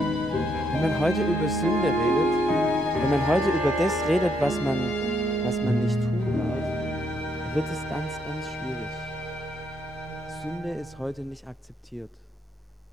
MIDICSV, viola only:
0, 0, Header, 1, 2, 480
1, 0, Start_track
1, 0, Key_signature, -3, "major"
1, 0, Tempo, 814111
1, 197, Time_signature, 6, 3, 24, 8
1, 691, Tempo, 882353
1, 1651, Tempo, 952381
1, 2131, Tempo, 1104972
1, 2611, Tempo, 1255230
1, 5048, End_track
2, 0, Start_track
2, 0, Title_t, "Viola"
2, 0, Program_c, 0, 41
2, 0, Note_on_c, 0, 71, 48
2, 202, Note_on_c, 0, 72, 46
2, 211, Note_off_c, 0, 71, 0
2, 942, Note_on_c, 0, 68, 49
2, 950, Note_off_c, 0, 72, 0
2, 1657, Note_on_c, 0, 70, 43
2, 1664, Note_off_c, 0, 68, 0
2, 1887, Note_off_c, 0, 70, 0
2, 1891, Note_on_c, 0, 72, 49
2, 2130, Note_on_c, 0, 70, 44
2, 2137, Note_off_c, 0, 72, 0
2, 2359, Note_on_c, 0, 68, 38
2, 2366, Note_off_c, 0, 70, 0
2, 2969, Note_off_c, 0, 68, 0
2, 3096, Note_on_c, 0, 70, 35
2, 4712, Note_off_c, 0, 70, 0
2, 5048, End_track
0, 0, End_of_file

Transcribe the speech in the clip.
Wenn man heute über Sünde redet, wenn man heute über das redet, was man, was man nicht tun darf, dann wird es ganz, ganz schwierig. Sünde ist heute nicht akzeptiert.